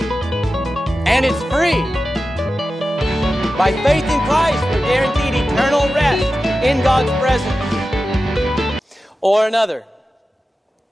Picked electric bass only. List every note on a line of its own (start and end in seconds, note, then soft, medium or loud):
0.00 0.17 B1 medium
0.22 0.31 E2 medium
0.33 0.52 G#2 medium
0.54 0.73 B1 loud
0.87 0.96 E2 medium
0.96 1.17 E2 medium
1.17 1.37 D2 medium
1.72 1.82 E3 medium
1.82 2.32 B1 medium
2.35 2.45 E2 medium
2.46 2.56 G#2 medium
3.01 3.10 D2 loud
3.11 3.33 D2 loud
3.32 3.52 B1 medium
3.87 3.97 D3 medium
3.97 4.46 A1 medium
4.50 4.60 D2 medium
4.61 4.81 F#2 medium
4.82 5.02 A1 loud
5.15 5.25 D2 loud
5.26 5.49 D2 medium
5.47 5.66 B1 medium
6.01 6.09 D3 medium
6.10 6.60 A1 medium
6.65 6.74 D2 medium
6.76 6.95 F#2 medium
6.96 7.16 D2 loud
7.29 7.38 G1 loud
7.40 7.60 G1 loud
7.60 7.80 F#1 medium
8.14 8.24 G2 loud
8.25 8.74 D2 medium